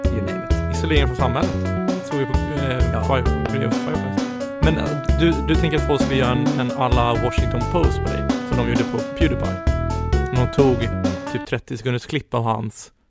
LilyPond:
<<
  \new Staff \with { instrumentName = "Grand piano" } { \time 5/4 \key fis \phrygian \tempo 4 = 131 cis'8 e'8 e'8 a'8 fis'8 e'8 cis'8 e'8 cis'8 d'8 | d'8 e'8 e'8 a'8 g'8 e'8 b8 d'8 b8 cis'8 | d'8 e'8 e'8 a'8 fis'8 e'8 cis'8 d'8 b8 cis'8 | d'8 e'8 e'8 a'8 g'8 e'8 b8 d'8 b8 cis'8 |
cis'8 e'8 e'8 a'8 fis'8 e'8 cis'8 e'8 cis'8 d'8 | }
  \new Staff \with { instrumentName = "Fingered electric bass" } { \clef bass \time 5/4 \key fis \phrygian fis,8 fis16 r16 e,4 cis,16 r16 e,16 r16 fis,16 fis,8 fis8 r8. | e,16 r16 e,16 r16 e,4 d,8 a,8 r8 g,8 r4 | d,8 d16 r16 cis,4 a,,16 r16 cis,16 r16 d,16 d,8 d8 r8. | g,,16 r16 g,,16 r16 g,,4 e,,8 cis,8 r8 b,,8 r4 |
fis,,8 fis,16 r16 e,,4 cis,16 r16 e,,16 r16 fis,,16 fis,,8 fis,8 r8. | }
  \new DrumStaff \with { instrumentName = "Drums" } \drummode { \time 5/4 <hh bd>8 hh8 <hh bd sn>8 <hh sn>8 <hh bd>8 hh8 <hh sn>8 hh8 <hh sn>8 hh8 | <hh bd>8 hh8 <hh bd>8 hh8 <hh bd>8 hh8 <hh sn>8 hh8 <hh sn>8 hh8 | <hh bd>8 <hh sn>8 <hh bd>8 hh8 <hh bd>8 hh8 <hh sn>8 hh8 <hh sn>8 hh8 | <hh bd>8 hh8 <hh bd>8 <hh sn>8 <hh bd>8 <hh sn>8 <hh sn>8 <hh sn>8 <hh sn>8 <hh sn>8 |
<hh bd>8 <hh sn>8 <hh bd>8 <hh sn>8 <hh bd>8 hh8 <hh sn>8 hh8 <hh sn>8 hh8 | }
>>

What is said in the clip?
you name it. Isolering från samhället såg ju på eh, ja. Grey of the Fireflies. Men eh, du, du tänker att folk skulle göra en, en alla Washington Post på dig, som de gjorde på Pewdiepie? När de tog typ 30 sekunders klipp av hans,